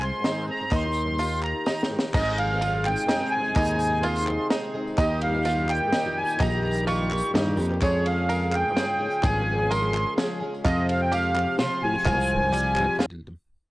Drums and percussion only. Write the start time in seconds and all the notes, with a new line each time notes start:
0.01 clap, tambourine
0.13 tambourine
0.24 snare, closed hi-hat, tambourine
0.60 clap
0.71 kick, clap, closed hi-hat, tambourine
0.84 clap
1.19 closed hi-hat, tambourine
1.43 clap
1.66 snare, clap, tambourine
1.83 snare
1.99 snare
2.03 clap
2.14 kick, clap, crash, tambourine
2.38 ride
2.62 ride, tambourine
2.73 clap
2.85 clap, tambourine
3.09 snare, ride, tambourine
3.45 tambourine
3.56 kick, clap, ride, tambourine
4.03 ride, tambourine
4.15 clap, tambourine
4.27 clap, tambourine
4.50 snare, ride, tambourine
4.87 tambourine
4.98 kick, clap, ride, tambourine
5.21 ride
5.45 ride, tambourine
5.58 clap, tambourine
5.69 clap, tambourine
5.92 snare, ride, tambourine
6.30 tambourine
6.40 kick, clap, ride, tambourine
6.53 tambourine
6.63 clap
6.76 clap
6.87 ride, tambourine
7.11 clap, tambourine
7.35 snare, ride, tambourine
7.47 clap
7.59 tambourine
7.70 clap
7.82 kick, clap, ride, tambourine
8.06 ride
8.30 ride, tambourine
8.41 clap, tambourine
8.52 clap, tambourine
8.77 snare, ride, tambourine
9.13 tambourine
9.23 kick, clap, ride, tambourine
9.71 ride, tambourine
9.83 clap, tambourine
9.94 clap, tambourine
10.18 snare, ride, tambourine
10.54 tambourine
10.65 kick, clap, ride, tambourine
10.89 ride
11.12 ride, tambourine
11.24 clap, tambourine
11.35 clap, tambourine
11.59 snare, ride, tambourine
11.95 tambourine
12.05 kick, clap, ride, tambourine
12.42 tambourine
12.53 clap, ride, tambourine
12.64 clap, tambourine
12.76 clap, tambourine
13.00 snare, clap, ride, tambourine